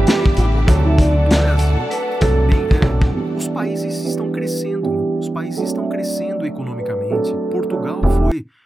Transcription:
Already playing: upright piano E3 G3 B3 D4 G4, vibraphone G4, string section G4 E5 B5 D6
0.07 snare, closed hi-hat
0.26 kick
0.37 fingered electric bass A1, closed hi-hat
0.67 fingered electric bass D2, upright piano F#3 A3 C4 D4 A4, string section A4 F#5 A5, kick, closed hi-hat
0.87 vibraphone E5
0.98 vibraphone D5, kick, closed hi-hat
1.31 snare, closed hi-hat
1.59 closed hi-hat
1.90 vibraphone B4, closed hi-hat
2.20 fingered electric bass C2, upright piano F#3 A3 C4 D4 A4, vibraphone A4, kick, closed hi-hat
2.52 kick
2.71 kick
2.80 fingered electric bass B1, upright piano F#3 A3 C4 D4 A4, kick
3.02 kick
3.14 upright piano E3 G3 B3 D4 G4
3.32 vibraphone E5
3.42 vibraphone D5
3.60 upright piano E3 G3 B3 D4 G4
4.05 upright piano E3 G3 B3 D4 G4
4.35 vibraphone B4
4.65 vibraphone G4
4.83 upright piano E3 G3 B3 D4 G4
5.57 upright piano F#3 A3 C4 D4 A4
5.77 vibraphone E5
5.88 vibraphone D5
6.79 vibraphone B4
7.10 upright piano F#3 A3 C4 D4 A4, vibraphone A4
7.70 upright piano F#3 A3 C4 D4 A4
8.03 fingered electric bass E1, upright piano E3 G3 B3 D4 G4
8.21 vibraphone E5

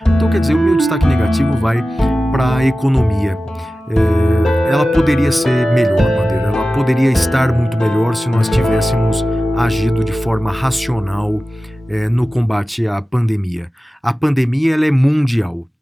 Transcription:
0.05 upright bass E2, nylon-string guitar E3, soft synth lead A3
0.53 nylon-string guitar E3, soft synth lead E4
0.80 soft synth lead D4
1.01 upright bass E2, nylon-string guitar E3, soft synth lead B3
1.28 soft synth lead A3
1.52 nylon-string guitar E3
1.76 soft synth lead B3
1.99 upright bass A1, nylon-string guitar A3, soft synth lead C4
2.48 nylon-string guitar A3
2.96 upright bass E2, nylon-string guitar A3
3.48 nylon-string guitar A3
3.96 upright bass E2, nylon-string guitar E3, soft synth lead E4
4.45 nylon-string guitar E4 A4 B4, soft synth lead C5
4.71 soft synth lead C5
4.82 soft synth lead B4
4.94 upright bass E2, nylon-string guitar E3
5.44 nylon-string guitar E4 G#4 B4, soft synth lead D5
5.97 upright bass A1, nylon-string guitar A3, soft synth lead C5
6.54 nylon-string guitar G4 A4 C5
7.15 upright bass E2, nylon-string guitar E3
7.80 nylon-string guitar G4 A4 C5
8.33 nylon-string guitar A2
8.41 nylon-string guitar E3
8.48 nylon-string guitar A3, soft synth lead A4
8.52 upright bass A1, nylon-string guitar C4
8.64 nylon-string guitar E4
8.72 nylon-string guitar G4

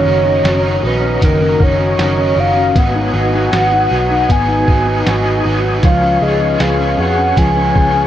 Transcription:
Already playing: clean electric guitar D#3 A#3 C#4, tonewheel organ F#4 C#5 A#5 D#6, soft synth lead C#5
0.05 picked electric bass F#1, overdriven electric guitar D#4 A#4, clean electric guitar F#4
0.10 overdriven electric guitar C#4
0.25 clean electric guitar C#4
0.43 picked electric bass F#1, overdriven electric guitar F#3 C#4 D#4, clean electric guitar F#4, snare, closed hi-hat
0.48 overdriven electric guitar A#4
0.64 clean electric guitar C#4
0.83 picked electric bass A#1, overdriven electric guitar C#4 D#4, clean electric guitar F#4, soft synth lead B4
1.02 clean electric guitar C#4
1.21 picked electric bass F#1, clean electric guitar D#3, overdriven electric guitar F#3 C#4 D#4 A#4, soft synth lead A#4, kick, closed hi-hat
1.41 clean electric guitar C#4
1.59 picked electric bass F#1, overdriven electric guitar D#4 A#4, clean electric guitar F#4, soft synth lead C#5, kick
1.64 overdriven electric guitar C#4
1.79 clean electric guitar C#4
1.97 picked electric bass F#1, overdriven electric guitar F#3 C#4 D#4, clean electric guitar F#4, snare, closed hi-hat
2.02 overdriven electric guitar A#4
2.18 clean electric guitar C#4
2.36 picked electric bass F#1, overdriven electric guitar D#4 A#4, clean electric guitar F#4, soft synth lead F5
2.41 overdriven electric guitar C#4
2.56 clean electric guitar C#4
2.74 picked electric bass G#1, overdriven electric guitar G#2 D#3 F#3 B3 D#4 G#4, clean electric guitar B3, tonewheel organ B4 G#5 D#6, soft synth lead F#5, kick, closed hi-hat
2.95 clean electric guitar D#4
3.13 picked electric bass G#1, overdriven electric guitar B3 D#4 G#4, clean electric guitar F#4
3.18 overdriven electric guitar F#3
3.34 clean electric guitar D#4
3.51 picked electric bass G#1, overdriven electric guitar F#3 B3 D#4, clean electric guitar F#4, snare, closed hi-hat
3.56 overdriven electric guitar G#4
3.72 clean electric guitar D#4
3.90 picked electric bass B1, overdriven electric guitar B3 D#4 G#4, clean electric guitar F#4
3.94 overdriven electric guitar F#3
4.10 clean electric guitar D#4
4.29 picked electric bass G#1, overdriven electric guitar G#2 D#3 F#3 B3 D#4 G#4, clean electric guitar B3, soft synth lead G#5, kick, closed hi-hat
4.48 clean electric guitar D#4
4.67 picked electric bass G#1, overdriven electric guitar B3 D#4 G#4, clean electric guitar F#4, kick
4.72 overdriven electric guitar F#3
4.86 clean electric guitar D#4
5.05 picked electric bass G#1, overdriven electric guitar F#3 B3 D#4, clean electric guitar F#4, snare, closed hi-hat
5.10 overdriven electric guitar G#4
5.25 clean electric guitar D#4
5.44 picked electric bass G#1, overdriven electric guitar B3 D#4 G#4, clean electric guitar F#4
5.49 overdriven electric guitar F#3
5.64 clean electric guitar D#4
5.82 picked electric bass C#2, overdriven electric guitar C#3 G#3 B3 F4 G#4, clean electric guitar F3, tonewheel organ C#5 C#6, soft synth lead F5, kick, closed hi-hat
6.02 clean electric guitar C#4
6.20 picked electric bass C#2, overdriven electric guitar F4 G#4, clean electric guitar G#4, soft synth lead D#5
6.25 overdriven electric guitar B3
6.41 clean electric guitar C#4
6.59 picked electric bass C#2, overdriven electric guitar G#3 B3 F4, clean electric guitar G#4, soft synth lead F5, snare, closed hi-hat
6.64 overdriven electric guitar G#4
6.80 clean electric guitar C#4
6.98 picked electric bass F2, overdriven electric guitar G#4, clean electric guitar G#4, soft synth lead F#5
7.02 overdriven electric guitar B3
7.18 clean electric guitar C#4
7.37 picked electric bass C#2, overdriven electric guitar C#3 G#3 B3 F4 G#4, clean electric guitar F3, soft synth lead G#5, kick, closed hi-hat
7.57 clean electric guitar C#4
7.75 picked electric bass C#2, overdriven electric guitar F4 G#4, clean electric guitar G#4, kick
7.80 overdriven electric guitar B3
7.95 clean electric guitar C#4

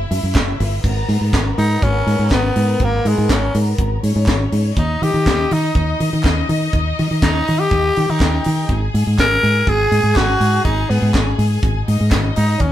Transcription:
Already playing: string section E4 E5
0.11 fingered electric bass F#2, open hi-hat
0.23 fingered electric bass F#2
0.35 fingered electric bass F#1, kick, snare, clap, closed hi-hat
0.36 clap
0.60 fingered electric bass G1, open hi-hat
0.83 fingered electric bass G#1, string section B3 A#4, kick, crash
1.08 fingered electric bass G#2, open hi-hat
1.21 fingered electric bass G#2
1.33 fingered electric bass G#1, kick, snare, clap, closed hi-hat
1.58 fingered electric bass G#2, tenor saxophone D#4, open hi-hat
1.82 fingered electric bass G#1, tenor saxophone C#4, kick, closed hi-hat
2.07 fingered electric bass G#2, open hi-hat
2.19 fingered electric bass G#2
2.30 fingered electric bass G#1, kick, snare, clap, closed hi-hat
2.32 tenor saxophone B3, clap
2.56 fingered electric bass G#2, open hi-hat
2.80 fingered electric bass G#1, tenor saxophone A#3, kick, closed hi-hat
3.05 fingered electric bass G#2, tenor saxophone G#3, open hi-hat
3.18 fingered electric bass G#2
3.29 fingered electric bass G#1, kick, snare, clap, closed hi-hat
3.34 tenor saxophone C#4
3.54 fingered electric bass G#2, open hi-hat
3.78 fingered electric bass G#1, kick, closed hi-hat
4.03 fingered electric bass G#2, string section C#4 C#5, open hi-hat
4.16 fingered electric bass G#2
4.26 fingered electric bass G#1, kick, snare, clap, closed hi-hat
4.29 clap
4.52 fingered electric bass G#2, open hi-hat
4.76 fingered electric bass D#2, string section D#4 D#5, tenor saxophone D#4, kick, closed hi-hat
5.02 fingered electric bass D#3, tenor saxophone G4, open hi-hat
5.14 fingered electric bass D#3
5.26 fingered electric bass D#2, kick, snare, clap, closed hi-hat
5.51 fingered electric bass D#3, tenor saxophone D#4, open hi-hat
5.75 fingered electric bass D#2, kick, closed hi-hat
6.00 fingered electric bass D#3, open hi-hat
6.13 fingered electric bass D#3
6.23 fingered electric bass D#2, kick, snare, clap, closed hi-hat
6.26 clap
6.49 fingered electric bass D#3, open hi-hat
6.73 fingered electric bass D#2, kick, closed hi-hat
6.99 fingered electric bass D#3, open hi-hat
7.11 fingered electric bass D#3
7.22 fingered electric bass D#2, tenor saxophone D#4, kick, snare, clap, closed hi-hat
7.47 fingered electric bass D#3, open hi-hat
7.59 tenor saxophone G4
7.71 fingered electric bass D#2, kick, closed hi-hat
7.96 fingered electric bass D#3, string section G4 G5, open hi-hat
8.09 fingered electric bass D#3, tenor saxophone D#4
8.20 fingered electric bass D#2, kick, snare, clap, closed hi-hat
8.22 clap
8.44 fingered electric bass D#3, open hi-hat
8.69 fingered electric bass G#1, string section G#4 G#5, kick, closed hi-hat
8.94 fingered electric bass G#2, open hi-hat
9.07 fingered electric bass G#2
9.19 fingered electric bass G#1, tenor saxophone A#4, kick, snare, clap, closed hi-hat
9.43 fingered electric bass G#2, open hi-hat
9.67 fingered electric bass G#1, tenor saxophone G#4, kick, closed hi-hat
9.91 fingered electric bass G#2, open hi-hat
10.03 fingered electric bass G#2
10.15 fingered electric bass G#1, tenor saxophone F#4, kick, snare, clap
10.18 clap
10.40 fingered electric bass G#2, open hi-hat
10.65 fingered electric bass G#1, tenor saxophone D#4, kick, closed hi-hat
10.90 fingered electric bass G#2, tenor saxophone B3, open hi-hat
11.02 fingered electric bass G#2
11.14 fingered electric bass G#1, kick, snare, clap
11.38 fingered electric bass G#2, open hi-hat
11.63 fingered electric bass G#1, kick, closed hi-hat
11.87 fingered electric bass G#2, string section D#4 D#5, open hi-hat
12.01 fingered electric bass G#2
12.11 fingered electric bass G#1, kick, snare, clap, closed hi-hat
12.36 fingered electric bass G#2, tenor saxophone D#4, open hi-hat
12.60 fingered electric bass D#2, tenor saxophone C#4, string section C#4 C#5, kick, closed hi-hat

